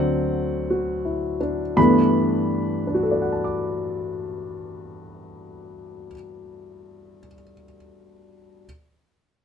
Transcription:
grand piano
Already playing: D2 D3 F#3 C4 D5 F#5
0.70 F#4
1.05 E4
1.41 D4
1.77 G2 E3 A3 B3 B5
2.87 D4
2.95 F#4
3.03 A4
3.11 D5
3.22 F#5
3.32 A5
3.44 D6

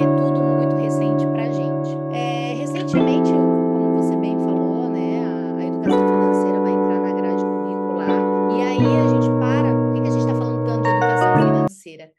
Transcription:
synth keys
Already playing: D3 D4 E4 F#4 C#5
2.94 F3 C4 E4
2.99 G4 A4
5.86 G3 D4 F#4
5.91 A4 B4
8.07 G3 D4 F#4 A4 B4
8.78 B2 B3 D#4
8.84 A#4 C#5
10.85 C#5 A#5
11.01 A#4 F#5
11.21 F#4 D#5
11.35 D3 A3 E4
11.40 F#4 C#5

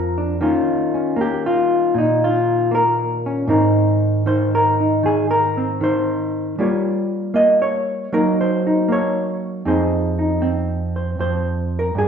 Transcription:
hollow-body jazz guitar
Already playing: F2 F3 C4 A#4
0.18 D4
0.41 D#3 A#3 C#4 F4
0.94 C#4
1.16 A#3
1.21 G4
1.46 F4
1.95 A#2 D#4
2.24 F4
2.71 A#3 A#4
3.26 C#4
3.47 G#2 D#3 C4 D#4 A#4
4.26 D#3 C5
4.55 A#4
4.80 D#4
5.03 D#3 G#4
5.31 A#4
5.57 C4
5.81 D#3 C5
6.59 G3 A#3 F4 G4 C#5
7.34 A#3 D#5
7.62 C#5
8.13 F#3 A#3 D#4 A#4
8.41 C5
8.67 D#4
8.88 A#3 C#5
9.65 F2 C4 D#4 G#4 C5
10.19 D#4
10.42 C4
10.96 C5
11.19 F2 C5
11.79 A#4
11.95 G2 G#4

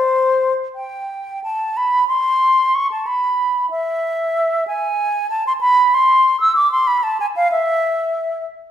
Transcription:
flute
Already playing: C5
0.75 G5
1.44 A5
1.77 B5
2.08 C6
2.75 C#6
2.92 A5
3.07 B5
3.70 E5
4.67 G#5
5.30 A5
5.47 C6
5.61 B5
5.94 C6
6.40 E6
6.56 D6
6.72 C6
6.87 B5
7.03 A5
7.20 G#5
7.36 F5
7.52 E5

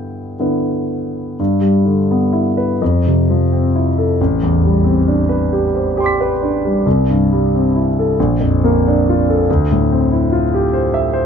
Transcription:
grand piano
Already playing: G2 D3 B3 E4 B4 G5
0.39 D3 B3 E4 B4
1.39 G2
1.61 G3
1.85 D3
2.11 B3
2.33 E4
2.57 B4
2.82 F2
3.07 C3
3.30 F3
3.53 C4
3.76 E4
3.98 A4
4.21 A1
4.43 E2
4.65 G3
4.84 C4
5.08 D4
5.29 B4
5.53 G4
5.74 C5
5.97 G4 G5 C6
6.04 D6 B6
6.20 B4
6.42 D4
6.65 G3
6.86 C2
7.10 G2
7.32 G3
7.55 C4
7.76 E4
7.99 A4
8.20 A#1
8.40 F2
8.64 A#3
8.88 D4
9.09 F4
9.30 A4
9.51 D2
9.72 A2
9.91 C4
10.12 E4
10.32 F4
10.54 G4
10.73 C5
10.94 E5
11.13 C5

